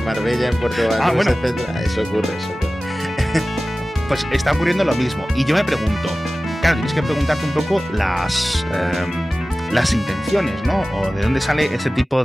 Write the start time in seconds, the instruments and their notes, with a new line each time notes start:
Already playing: fingered electric bass D2, clean electric guitar D2 A2 D3 A3 C#4 C#5, trumpet C#5
0.14 clean electric guitar C#4 B4, trumpet B4, snare, closed hi-hat
0.24 clean electric guitar A4
0.32 clean electric guitar A3 F#4, trumpet A4, closed hi-hat
0.43 clean electric guitar B4
0.51 fingered electric bass E2, clean electric guitar E2 G#4, trumpet B4, kick, closed hi-hat
0.62 clean electric guitar B4
0.71 clean electric guitar B3, closed hi-hat
0.81 clean electric guitar C#5
0.90 clean electric guitar E3 G#4, snare, closed hi-hat
1.00 clean electric guitar B4
1.09 clean electric guitar G#3 A4, closed hi-hat
1.28 fingered electric bass E2, trumpet B4, clean electric guitar C#5, kick, snare, closed hi-hat
1.47 clean electric guitar D2 B4, closed hi-hat
1.57 clean electric guitar A4, snare
1.66 clean electric guitar E2 G#4, fingered electric bass E2
1.76 clean electric guitar B4, floor tom
1.85 clean electric guitar F#2 F#4, fingered electric bass F#2, trumpet B4, kick, closed hi-hat
1.95 clean electric guitar B4
2.05 clean electric guitar C#4, closed hi-hat
2.14 clean electric guitar C#5
2.23 clean electric guitar F#3 G#4, trumpet A4, snare, closed hi-hat
2.32 clean electric guitar B4
2.43 clean electric guitar A3 A4, snare, closed hi-hat
2.61 fingered electric bass F#2, clean electric guitar C#3 C#5, trumpet C#5, kick, snare, closed hi-hat
2.80 clean electric guitar C#4 B4, trumpet B4, closed hi-hat
2.90 clean electric guitar A4
2.98 clean electric guitar A3 F#4, trumpet A4, closed hi-hat
3.09 clean electric guitar B4
3.18 fingered electric bass A1, clean electric guitar A2 G#4, trumpet A4, kick, closed hi-hat
3.29 clean electric guitar B4
3.38 clean electric guitar C#4, snare, closed hi-hat
3.47 clean electric guitar C#5
3.57 clean electric guitar E3 G#4, snare, closed hi-hat
3.67 clean electric guitar B4
3.77 clean electric guitar A3 A4, closed hi-hat
3.94 fingered electric bass A1, clean electric guitar E2 C#5, trumpet G#4, kick, snare, closed hi-hat
4.15 clean electric guitar C#4 B4, closed hi-hat
4.24 clean electric guitar A4
4.33 fingered electric bass A1, clean electric guitar A3 G#4, kick, closed hi-hat
4.42 clean electric guitar C#5
4.52 fingered electric bass D2, clean electric guitar D2 F#4, trumpet B4, kick, closed hi-hat
4.61 clean electric guitar B4
4.72 clean electric guitar C#4, closed hi-hat
4.81 clean electric guitar C#5
4.90 clean electric guitar D3 A4, trumpet A4, snare, closed hi-hat
5.01 clean electric guitar B4
5.10 clean electric guitar A3 A4, closed hi-hat
5.29 fingered electric bass D2, clean electric guitar C#5, trumpet C#5, kick, closed hi-hat
5.48 clean electric guitar B4, closed hi-hat
5.57 clean electric guitar A4
5.67 clean electric guitar D2 F#4, trumpet C#5, closed hi-hat
5.77 clean electric guitar B4
5.86 fingered electric bass E2, clean electric guitar E2 E3 G#3 B3 D4 G#4, trumpet D5, kick, closed hi-hat
5.96 clean electric guitar B4
6.06 clean electric guitar B3, snare
6.16 clean electric guitar C#5
6.24 clean electric guitar E3 G#4, snare
6.34 clean electric guitar B4
6.43 clean electric guitar G#3 A4, trumpet E4, high tom
6.63 fingered electric bass E2, clean electric guitar B2 C#5, trumpet F#4, kick, mid tom
6.82 clean electric guitar B3 B4, trumpet A4, mid tom
6.92 clean electric guitar A4
7.01 fingered electric bass E2, clean electric guitar G#3 G#4, trumpet C#5, floor tom
7.11 clean electric guitar B4
7.21 clean electric guitar E2 B3 D5, fingered electric bass E2, kick, crash
7.39 clean electric guitar D4 B4, snare, closed hi-hat
7.58 clean electric guitar B3 D5, trumpet B4, snare, closed hi-hat
7.68 clean electric guitar B4
7.77 clean electric guitar E3 A3 E5, snare, closed hi-hat
7.96 fingered electric bass B1, clean electric guitar D4 D5, trumpet B4, kick, closed hi-hat
8.07 clean electric guitar C#5
8.16 fingered electric bass B1, clean electric guitar A3 A4, snare, closed hi-hat
8.26 clean electric guitar B3 B4
8.35 clean electric guitar B2 A3 E5, closed hi-hat
8.44 clean electric guitar C#5
8.54 fingered electric bass E2, clean electric guitar E2 D4 C5, trumpet A4, kick, closed hi-hat
8.65 clean electric guitar E4
8.73 clean electric guitar E4 A4, closed hi-hat
8.92 fingered electric bass E2, clean electric guitar E4 C5, trumpet A4, snare, closed hi-hat
9.02 clean electric guitar B4
9.12 clean electric guitar E3 B3 E5, trumpet E4, closed hi-hat
9.31 fingered electric bass E2, clean electric guitar D4 D5, trumpet F#4, kick, closed hi-hat
9.41 clean electric guitar E4 C5
9.50 fingered electric bass E2, clean electric guitar E4 A4, trumpet A4, kick, closed hi-hat
9.59 clean electric guitar B4
9.68 clean electric guitar E2 B3 E5, trumpet C#5, closed hi-hat
9.78 clean electric guitar C5
9.87 clean electric guitar D2 C#4 D5, fingered electric bass D2, kick, closed hi-hat
10.07 clean electric guitar F#4 B4, closed hi-hat
10.26 clean electric guitar C#4 C#5, trumpet C#5, snare, closed hi-hat
10.35 clean electric guitar A4
10.44 clean electric guitar D3 A3 E5, closed hi-hat
10.64 fingered electric bass A1, clean electric guitar F#4 D5, trumpet B4, kick, closed hi-hat
10.73 clean electric guitar C#5
10.83 fingered electric bass A1, clean electric guitar C#4 A4, closed hi-hat
10.93 clean electric guitar B4
11.03 clean electric guitar A2 A3 E5, closed hi-hat
11.13 clean electric guitar C#5
11.22 fingered electric bass B1, clean electric guitar B2 C#4 C#5, trumpet A4, kick, closed hi-hat
11.41 clean electric guitar D#4 B4, snare, closed hi-hat
11.61 fingered electric bass F#2, clean electric guitar C#4 D#5, trumpet B4, snare, closed hi-hat
11.70 clean electric guitar B4
11.79 clean electric guitar D#3 A3 E5, trumpet E4, closed hi-hat
11.97 fingered electric bass B1, clean electric guitar D#4 D#5, trumpet F#4, kick, high tom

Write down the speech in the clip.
Marbella, en Puerto ah, Banús, etcétera, eso ocurre, eso ocurre. pues está ocurriendo lo mismo. Y yo me pregunto, claro, tienes que preguntarte un poco las, em, las intenciones, ¿no? O de dónde sale ese tipo